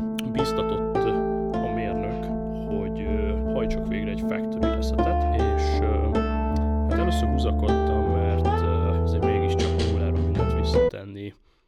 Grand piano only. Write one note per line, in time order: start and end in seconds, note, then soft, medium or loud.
0.00 0.34 A3 soft
0.34 0.73 A3 soft
0.75 1.12 A3 soft
1.13 1.50 A3 soft
1.52 1.88 A3 soft
1.89 2.27 A3 soft
2.29 2.66 A3 soft
2.67 3.05 A3 soft
3.06 3.44 A3 soft
3.45 3.82 A3 soft
3.84 4.21 A3 soft
4.22 4.59 A3 soft
4.60 4.97 A3 soft
4.98 5.72 D3 soft
5.37 6.11 A3 soft
5.74 6.49 D3 soft
6.12 6.88 A3 medium
6.51 7.26 D3 soft
6.90 7.65 A3 soft
7.28 8.03 D3 soft
7.66 8.04 A3 soft
8.05 8.80 E3 soft
8.43 9.18 B3 soft
8.82 9.58 E3 soft
9.20 9.96 B3 soft
9.59 10.33 E3 soft
9.97 10.72 B3 soft
10.35 10.89 E3 soft
10.74 10.89 B3 soft